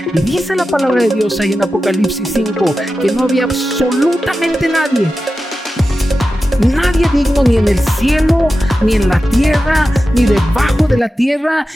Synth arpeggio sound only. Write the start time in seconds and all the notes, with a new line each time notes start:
0.06 F#4
0.17 F#4
0.37 F#4
0.58 E4
0.69 G4
0.90 F#4
1.00 F#4
1.10 C#5
1.31 G4
1.73 F#4
1.83 F#4
2.04 F#4
2.25 E4
2.35 G4
2.56 A4
2.67 A4
2.77 E5
2.98 B4
3.40 A4
3.50 A4
3.71 A4
3.92 G#4
4.02 B4
4.23 A4
4.33 A4
4.44 E5
4.65 B4
5.06 A4
5.17 A4
5.90 F#4
6.00 F#4
6.10 C#5
6.31 G4
6.73 F#4
6.83 F#4
7.04 F#4
7.25 E4
7.35 G4
7.56 F#4
7.67 F#4
7.77 C#5
7.98 G4
8.40 F#4
8.50 F#4
8.71 F#4
8.92 E4
9.02 G4
9.23 A4
9.33 A4
9.44 E5
9.65 B4
10.06 A4
10.17 A4
10.38 A4
10.58 G#4
10.69 B4
10.90 A4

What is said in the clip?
Y dice la palabra de Dios ahí en Apocalipsis 5 que no había absolutamente nadie Nadie digno ni en el cielo, ni en la tierra, ni debajo de la tierra.